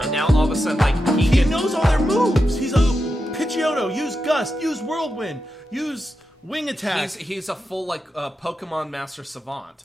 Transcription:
Already playing: A3 C4 D4 F4 G4 D5 A5
0.02 high conga, maracas
0.18 maracas
0.28 G3 A#3 C4 D#4 F4, kick, maracas
0.44 maracas
0.54 high conga, maracas
0.69 maracas
0.80 C5, kick, clap, maracas
0.89 G5
0.94 low conga, maracas
1.06 G3 A#3 C4 D#4, clap, maracas
1.21 kick, low conga, maracas
1.33 kick, maracas
1.46 high conga, maracas
1.58 maracas
1.73 maracas
1.84 kick, clap, maracas
1.98 G3 A#3 C4 D#4, maracas
2.10 maracas
2.25 maracas
2.35 G#3 B3 E4 G#4, kick, snare
2.45 B4
2.53 F#5
2.75 G#3 B3 E4 G#4, kick, crash

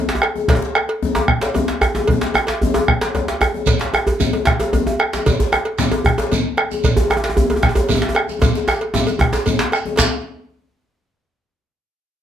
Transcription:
0.09 djembe slap
0.15 djembe tone
0.22 bombo rim, cowbell, djembe slap
0.36 djembe tone
0.48 bombo rim, bombo low, cowbell, djembe slap, djembe bass
0.55 djembe tone
0.62 djembe slap
0.75 bombo rim, cowbell, djembe slap
0.88 bombo rim, cowbell
1.03 djembe bass
1.15 cowbell, djembe tone
1.28 bombo rim, bombo low
1.41 cowbell, djembe slap
1.54 cowbell, djembe tone, djembe bass
1.68 djembe slap
1.81 bombo rim, cowbell, djembe slap, djembe bass
1.95 djembe tone
2.07 bombo rim, bombo low, cowbell, djembe bass
2.21 bombo rim, djembe slap
2.24 djembe slap
2.34 bombo rim, cowbell, djembe tone
2.47 cowbell, djembe slap
2.51 djembe slap
2.62 bombo rim, djembe bass
2.63 djembe bass
2.74 cowbell, djembe tone
2.88 bombo rim, bombo low, djembe slap
3.01 cowbell, djembe slap
3.15 bombo rim, cowbell, djembe slap, djembe tone, djembe bass
3.28 djembe slap
3.40 bombo rim, cowbell, djembe slap, djembe bass
3.54 djembe tone
3.66 bombo rim, bombo low, cowbell, djembe slap, djembe bass, shekere
3.79 djembe slap
3.93 bombo rim, cowbell, djembe slap, djembe tone
4.07 cowbell, djembe bass
4.20 djembe tone, djembe bass, shekere
4.33 cowbell, djembe tone
4.45 bombo rim, bombo low, djembe slap
4.59 cowbell, djembe slap, djembe tone
4.73 cowbell, djembe bass
4.87 djembe tone
5.00 bombo rim, cowbell, djembe slap
5.13 djembe slap, djembe tone, shekere
5.26 bombo rim, bombo low, cowbell, djembe slap, djembe tone, djembe bass, shekere
5.40 djembe slap, djembe bass
5.52 bombo rim, cowbell, djembe slap, djembe tone
5.65 cowbell
5.78 djembe slap, djembe bass, shekere
5.91 cowbell, djembe tone
5.93 djembe tone
6.04 bombo rim, bombo low, djembe bass
6.18 cowbell, djembe slap, djembe tone
6.32 cowbell, djembe bass, shekere
6.57 bombo rim, cowbell, djembe slap
6.71 djembe tone, shekere
6.84 bombo rim, bombo low, cowbell, djembe slap, djembe bass, shekere
6.97 djembe slap, djembe bass
7.10 bombo rim, cowbell, djembe slap, djembe tone
7.17 djembe tone
7.24 cowbell, djembe slap
7.30 djembe tone
7.37 djembe bass
7.50 cowbell, djembe tone
7.56 djembe tone
7.63 bombo rim, bombo low, djembe slap
7.69 djembe tone
7.75 cowbell, djembe slap, djembe bass
7.89 cowbell, djembe tone, djembe bass, shekere
7.95 djembe tone
8.02 djembe slap
8.09 djembe tone
8.15 bombo rim, cowbell, djembe slap
8.29 djembe tone, shekere
8.42 bombo low, cowbell, djembe tone, djembe bass, shekere
8.55 djembe slap, shekere
8.68 bombo rim, cowbell, djembe slap, djembe tone, shekere
8.81 cowbell, djembe slap
8.94 bombo rim, djembe tone, djembe bass, shekere
9.07 cowbell, djembe slap, djembe tone, shekere
9.19 bombo rim, bombo low, djembe slap, djembe tone
9.33 cowbell, djembe slap, djembe tone, shekere
9.46 cowbell, djembe bass, shekere
9.59 djembe slap
9.72 bombo rim, cowbell, shekere
9.86 djembe tone
9.97 bombo low, cowbell, djembe slap, djembe bass, shekere

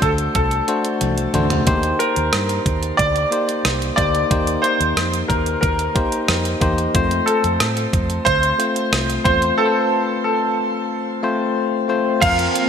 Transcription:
Already playing: A3 D4 F#4 C5
0.02 D2 A4, kick, closed hi-hat
0.18 closed hi-hat
0.35 C2 A4, kick, closed hi-hat
0.51 closed hi-hat
0.68 A3 D4 F#4 C5, closed hi-hat
0.85 closed hi-hat
1.01 C2, closed hi-hat, high tom
1.18 closed hi-hat
1.34 D2 A3 D4 F#4 C5, closed hi-hat, mid tom
1.50 closed hi-hat, floor tom
1.66 D#2 A#3 D#4 G4 C5, kick, closed hi-hat
1.83 closed hi-hat
1.99 A#4, closed hi-hat
2.16 D#2, closed hi-hat
2.33 G2, cross-stick, closed hi-hat
2.49 closed hi-hat
2.66 D#2, kick, closed hi-hat
2.83 closed hi-hat
2.97 D2 D5, kick, closed hi-hat
3.16 closed hi-hat
3.31 A#3 D#4 G4 C5, closed hi-hat
3.49 closed hi-hat
3.65 C2, cross-stick, closed hi-hat
3.82 closed hi-hat
3.96 D2 A#3 D#4 G4 C5 D5, kick, closed hi-hat
4.15 closed hi-hat
4.30 D#2 A#3 D#4 G4 C5, kick, closed hi-hat
4.47 closed hi-hat
4.62 C5, closed hi-hat
4.80 D#2, closed hi-hat
4.97 F2, cross-stick, closed hi-hat
5.14 closed hi-hat
5.28 D#2 A#4, kick, closed hi-hat
5.46 closed hi-hat
5.61 D#2 A#4, kick, closed hi-hat
5.79 closed hi-hat
5.95 A#3 D#4 G4 C5, kick, closed hi-hat
6.12 closed hi-hat
6.28 F2, cross-stick, closed hi-hat
6.45 closed hi-hat
6.61 E2 A#3 D#4 G4 C5, kick, closed hi-hat
6.78 closed hi-hat
6.94 F2 A3 C4 F4 C5, kick, closed hi-hat
7.11 closed hi-hat
7.26 A4, closed hi-hat
7.44 F2, closed hi-hat
7.60 A2, cross-stick, closed hi-hat
7.77 closed hi-hat
7.93 F2, kick, closed hi-hat
8.10 closed hi-hat
8.25 D2 C5, kick, closed hi-hat
8.43 closed hi-hat
8.59 A3 C4 F4 C5, closed hi-hat
8.76 closed hi-hat
8.92 C2, cross-stick, closed hi-hat
9.10 closed hi-hat
9.24 E2 A3 C4 F4 C5, kick, closed hi-hat
9.42 closed hi-hat
9.58 A3 C4 F4 A4 B4
9.65 C5
10.24 A4
11.23 A3 C4 F4 C5
11.88 A3 C4 F4 C5
12.21 F2 F3 A#3 C4 F4 A#4 F5, kick, closed hi-hat, crash
12.25 F4
12.39 closed hi-hat
12.56 closed hi-hat

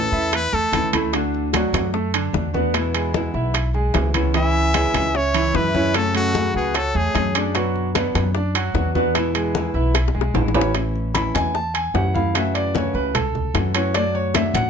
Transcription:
Already playing: E3 A3 C#4 E4 A4
0.12 E2 E4 E5, high bongo
0.32 B4, muted nylon-string guitar stroke, high bongo, high conga, high timbale
0.53 E2 A3 A4, high bongo, high conga
0.73 D2 E3 A3 C#4 E4, high bongo, low bongo, high conga, high timbale
0.93 A3 C#4 E4 A4, high bongo, high conga, high timbale
1.13 D3 A3 D4 F#4, high bongo, high conga, high timbale
1.34 high conga
1.53 D3 F#3 A3 D4 F#4, high bongo, high conga, high timbale
1.73 F#2, high conga, high timbale
1.94 A3 A4, muted nylon-string guitar stroke, high bongo, high conga
2.14 D3 D4, high conga, high timbale
2.33 E2 D3 A3 D4 F#4, high bongo, low bongo, high conga
2.54 A3 B3 D4 F#4 B4, high conga
2.74 B2 E3 G#3 B3 E4, high bongo, high conga, high timbale
2.94 G#3 G#4, high conga, high timbale
3.13 B2 E3 G#3 B3 E4, high bongo, high conga
3.34 B1 E4 E5, high bongo
3.54 muted nylon-string guitar stroke, high bongo, high conga, high timbale
3.74 G#3 G#4, high bongo, high conga
3.94 C#2 E3 G#3 B3 E4, high bongo, low bongo, high conga, high timbale, low timbale
4.14 E3 G#3 B3 C#4 E4 C#5, high bongo, high conga, high timbale
4.34 C#3 E3 G#3 C#4 E4 E5 G#5, high bongo, high conga, high timbale
4.55 high conga
4.74 C#3 E3 G#3 C#4 E4 G#4, high bongo, high conga, high timbale
4.94 C#2, high conga, high timbale
5.14 C#4 C#5 E5, muted nylon-string guitar stroke, high bongo
5.34 E3 E4, high conga, high timbale
5.54 F#2 E3 G#3 C#4 E4 B4 E5, high bongo, low bongo, high conga
5.74 E3 G#3 C#4 E4 C#5, high conga
5.94 C#3 F#3 A3 C#4 G#4 A4 C#5, high bongo, high conga, high timbale
6.14 A3 F#4 A4, high conga, high timbale
6.34 C#3 F#3 A3 C#4 G#4, high bongo, high conga
6.54 C#2 F#4 G#4 B4 F#5, high bongo
6.75 A4 C#5, muted nylon-string guitar stroke, high bongo, high conga, high timbale
6.94 E2 A3 G#4 C#5, high bongo, high conga
7.14 F#2 F#3 A3 C#4 G#4, high bongo, low bongo, high conga, high timbale
7.35 F#3 A3 C#4 D4 G#4 D5, high bongo, high timbale
7.55 B2 F#3 B3 D4 F#4, high bongo, high conga, high timbale
7.76 high conga
7.95 B2 F#3 B3 D4 F#4 B4, high bongo, high conga, high timbale
8.15 F#2, high conga, high timbale
8.35 D4 D5, muted nylon-string guitar stroke, high bongo, high conga
8.55 F#3 F#4, high conga, high timbale
8.74 E2 F#3 B3 D4 F#4, high bongo, low bongo, high conga
8.95 F#3 B3 D4 F#4 B4, high conga
9.15 B2 E3 G#3 B3 E4, high bongo, high conga, high timbale
9.35 G#3 G#4, high conga, high timbale
9.55 B2 E3 G#3 B3 E4, high bongo, high conga
9.74 B1 E4 E5, high bongo
9.95 muted nylon-string guitar stroke, high bongo, high conga, high timbale
10.08 high bongo
10.14 B1 G#3 G#4, high conga
10.21 high bongo
10.34 A1 E3 G#3 B3 E4, low bongo, high conga, high timbale
10.48 low bongo
10.54 E3 G#3 B3 C#4 E4 C#5, high conga, low timbale
10.61 low bongo
10.74 E3 A3 C#4 E4, high bongo, high conga, high timbale
10.95 high conga
11.14 E3 A3 C#4 E4 B5, high bongo, high conga, high timbale
11.34 E2 G#5, high conga, high timbale
11.54 A5, muted nylon-string guitar stroke, high bongo, high conga
11.74 G#5, high conga, high timbale
11.94 F#2 E3 A3 C#4 E4 F#5, high bongo, low bongo, high conga, low timbale
12.14 A3 C#4 E4 F5, high conga
12.35 C#3 E3 A3 C#4 F#4 E5, high bongo, high timbale
12.55 D5, high conga, high timbale
12.75 C#3 E3 A3 C#4 F#4 C#5, high bongo, high conga
12.94 C#2 B4, high bongo
13.14 A4, muted nylon-string guitar stroke, high bongo, high conga, low conga, high timbale
13.35 high bongo, high conga, low conga
13.54 F#2 E3 A3 C#4 F#4, high bongo, low bongo, high conga, high timbale
13.75 E3 A3 C#4 F#4 C#5, high bongo, high timbale
13.94 F#3 A3 D4 F#4 D5, high bongo, high conga, high timbale
14.15 C#5, high conga
14.34 F#3 A3 D4 F#4 E5, high bongo, high conga, high timbale
14.54 A1 F#5, high conga, high timbale

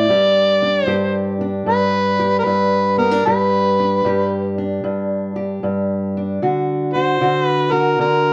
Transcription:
Already playing: D5
0.09 G2 G4
0.62 D4
0.85 G2 G4 C5
1.41 D4
1.66 G2 B4
2.19 G4
2.39 A#4
2.44 G2 B4
2.97 B3 A#4
3.11 D4
3.26 G2 G4 B4
3.80 D4
4.05 G2 G4
4.58 D4
4.84 G2
5.36 G4
5.63 G2
6.17 D4
6.42 D3 F#4
6.94 F#4 C5
7.21 D3 F#4
7.45 B4
7.72 F#4 A#4
7.99 D3 A#4

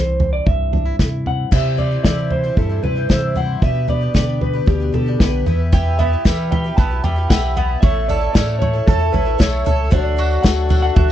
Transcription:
Already playing: C2 E3 C4 E4 C5
0.20 C4, floor tom
0.33 D5
0.46 C2 G2 E5, kick, floor tom
0.72 D4, floor tom
0.85 E4
0.99 C3 E4, kick, snare, floor tom
1.26 C4 F#5, floor tom
1.51 C3 E3 G3 C4 E4 C5 E5, kick, floor tom, crash
1.77 G3 C4 E4 C5 D5, floor tom
1.91 G3 C4 E4 C5
2.04 C3 E3 G3 C4 E4 C5 D5, kick, snare, floor tom
2.31 C4 C5, floor tom
2.43 G3 C4 E4 C5
2.56 G2 G3 C4 E4 A4 C5, kick, floor tom
2.69 G3 C4 E4 C5
2.82 C3 G3 C4 E4 B4 C5, floor tom
2.95 G3 C4 E4 C5
3.09 C3 E3 G3 C4 E4 C5, kick, snare, floor tom
3.35 G3 C4 E4 C5 F#5, floor tom
3.62 B2 B3 D4 G4 B4 E5, kick, floor tom
3.87 B3 D4 G4 B4 D5, floor tom
4.01 D4 G4 B4
4.14 B2 D3 B3 D4 G4 B4 D5, kick, snare, floor tom
4.41 B3 B4, floor tom
4.53 D4 G4 B4
4.66 D2 B2 B3 D4 G4 B4, kick, floor tom
4.80 D4 G4 B4
4.93 B2 B3 D4 G4 A4 B4, floor tom
5.06 D4 G4 B4
5.20 B1 D3 B3 D4 G4 B4, kick, snare, floor tom
5.46 E2 B3 E4 G4 B4, floor tom
5.72 E3 B3 E4 G4 B4, kick, floor tom
5.99 B3 E4 G4 B4 E5, floor tom
6.12 E4 G4 B4
6.25 E3 G3 B3 E4 G4 B4, kick, snare, floor tom, tambourine
6.52 G4 G5, floor tom
6.64 E4 G4 B4
6.77 B1 B3 E4 G4 B4 A5, kick, floor tom
6.90 E4 G4 B4
7.04 E2 G3 B3 E4 G4 B4 G5, floor tom
7.16 E4 G4 B4
7.29 B1 E3 B3 E4 G4 B4 F#5, kick, snare, floor tom, tambourine
7.56 B3 E4 G4 B4 F#5, floor tom
7.81 A1 A2 A3 C#4 E4 A4 E5, kick, floor tom
8.08 A3 C#4 E4 A4 D5, floor tom
8.21 C#4 E4 A4
8.33 A2 A3 C#4 E4 A4 D5, kick, snare, floor tom, tambourine
8.59 A3 C#5, floor tom
8.73 C#4 E4 A4
8.87 E2 A3 C#4 E4 A4, kick, floor tom
8.99 C#4 E4 A4
9.12 A1 A3 C#4 E4 A4 B4, floor tom
9.25 C#4 E4 A4
9.38 B1 A2 A3 C#4 E4 A4 C#5, kick, snare, floor tom, tambourine
9.65 C#2 A3 C#4 E4 A4, floor tom
9.90 D2 D3 F#3 A3 D4 F#4 A4 D5, kick, floor tom, tambourine
10.16 F#3 A3 D4 F#4, tambourine
10.32 tambourine
10.43 D2 D3 F#3 A3 D4 F#4 F#5, kick, snare, tambourine
10.69 F#3 A3 D4 F#4, floor tom, tambourine
10.82 A3 D4 F#4 F#5
10.95 D2 F#4 E5, kick, floor tom

